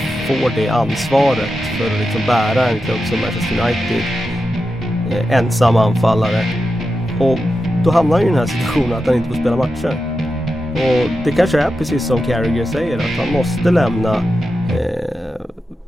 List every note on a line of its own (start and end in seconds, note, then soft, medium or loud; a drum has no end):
0.03 0.31 D#3 loud
0.03 0.19 G3 medium
0.03 0.18 A#3 medium
0.03 0.17 D#4 medium
0.18 0.32 G3 medium
0.18 0.33 A#3 medium
0.18 0.33 D#4 medium
0.32 0.74 D#3 medium
0.32 0.47 G3 medium
0.32 0.47 A#3 medium
0.32 0.47 D#4 medium
0.48 muted distorted electric guitar stroke medium
0.89 1.15 D#3 medium
0.89 1.03 G3 medium
0.89 1.03 A#3 medium
0.89 1.02 D#4 medium
1.04 muted distorted electric guitar stroke soft
1.16 1.43 D#3 loud
1.16 1.44 G3 medium
1.16 1.45 A#3 loud
1.16 1.45 D#4 loud
1.44 1.71 D#3 medium
1.44 1.59 G3 medium
1.44 1.58 A#3 medium
1.44 1.57 D#4 medium
1.58 1.72 G3 medium
1.58 1.71 A#3 medium
1.58 1.70 D#4 medium
1.72 2.26 G#2 medium
1.72 2.28 D#3 medium
1.72 2.16 G#3 loud
1.72 2.15 C4 medium
1.72 2.14 D#4 medium
2.15 2.28 G#3 medium
2.15 2.29 C4 medium
2.15 2.29 D#4 medium
2.28 2.70 G#2 medium
2.28 2.56 D#3 medium
2.28 2.43 G#3 loud
2.28 2.42 C4 loud
2.28 2.41 D#4 loud
2.42 2.56 G#3 medium
2.42 2.56 C4 medium
2.42 2.58 D#4 medium
2.57 2.71 D#3 medium
2.57 2.71 G#3 medium
2.57 2.71 C4 medium
2.57 2.70 D#4 medium
2.71 muted distorted electric guitar stroke soft
2.84 3.11 F3 medium
2.84 3.13 A3 medium
2.84 3.13 C4 medium
2.84 3.14 F4 medium
3.13 3.40 F3 medium
3.13 3.27 A3 medium
3.13 3.27 C4 medium
3.13 3.26 F4 medium
3.28 muted distorted electric guitar stroke soft
3.41 3.68 F3 loud
3.41 3.68 A3 loud
3.41 3.70 C4 medium
3.41 3.70 F4 medium
3.69 3.95 F3 medium
3.69 3.84 A3 medium
3.69 3.83 C4 medium
3.69 3.82 F4 medium
3.83 3.96 A3 medium
3.83 3.96 C4 medium
3.83 3.95 F4 medium
3.98 4.24 A#2 medium
3.98 4.24 F3 medium
3.98 4.25 A#3 medium
4.27 4.51 A#2 medium
4.27 4.51 F3 medium
4.54 4.79 A#2 medium
4.54 4.79 F3 medium
4.82 5.07 A#2 medium
4.82 5.07 F3 medium
5.11 5.36 A#2 medium
5.11 5.36 F3 medium
5.39 5.64 A#2 medium
5.39 5.64 F3 medium
5.66 5.92 A#2 medium
5.66 5.92 F3 medium
5.95 6.20 A#2 medium
5.95 6.21 F3 medium
6.24 6.50 A#2 medium
6.24 6.50 F3 medium
6.24 6.50 A#3 medium
6.52 6.77 A#2 medium
6.52 6.77 F3 medium
6.80 7.05 A#2 medium
6.80 7.05 F3 medium
7.08 7.33 A#2 medium
7.08 7.33 F3 medium
7.36 7.61 A#2 medium
7.36 7.61 F3 medium
7.64 7.89 A#2 medium
7.64 7.90 F3 medium
7.92 8.18 A#2 medium
7.92 8.18 F3 medium
8.21 8.46 A#2 medium
8.21 8.46 F3 medium
8.48 8.75 D#3 medium
8.48 8.75 A#3 medium
8.48 8.75 D#4 medium
8.77 9.02 D#3 medium
8.77 9.02 A#3 medium
9.04 9.30 D#3 medium
9.04 9.31 A#3 medium
9.34 9.59 D#3 medium
9.34 9.59 A#3 medium
9.63 9.88 D#3 medium
9.63 9.88 A#3 medium
9.91 10.16 D#3 medium
9.91 10.16 A#3 medium
10.19 10.44 D#3 medium
10.19 10.44 A#3 medium
10.47 10.72 D#3 medium
10.47 10.72 A#3 medium
10.76 11.02 D#3 medium
10.76 11.02 A#3 medium
10.76 11.02 D#4 medium
11.04 11.29 D#3 medium
11.04 11.29 A#3 medium
11.31 11.57 D#3 medium
11.31 11.57 A#3 medium
11.61 11.85 D#3 medium
11.61 11.85 A#3 medium
11.89 12.14 D#3 medium
11.89 12.14 A#3 medium
12.17 12.42 D#3 medium
12.17 12.42 A#3 medium
12.44 12.69 D#3 medium
12.44 12.70 A#3 medium
12.73 12.98 D#3 medium
12.73 12.98 A#3 medium
12.99 13.26 A#2 medium
12.99 13.27 F3 medium
12.99 13.27 A#3 medium
13.28 13.54 A#2 medium
13.28 13.54 F3 medium
13.57 13.82 A#2 medium
13.57 13.83 F3 medium
13.86 14.11 A#2 medium
13.86 14.11 F3 medium
14.13 14.39 A#2 medium
14.13 14.39 F3 medium
14.42 14.67 A#2 medium
14.42 14.67 F3 medium
14.69 14.78 A#2 medium
14.69 14.78 F3 medium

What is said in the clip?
får det ansvaret för att liksom bära en klubb som Manchester United. Eh, ensam anfallare. Och då hamnar han i den här situationen att han inte får spela matcher. Och det kanske är precis som Carragher säger att han måste lämna eh,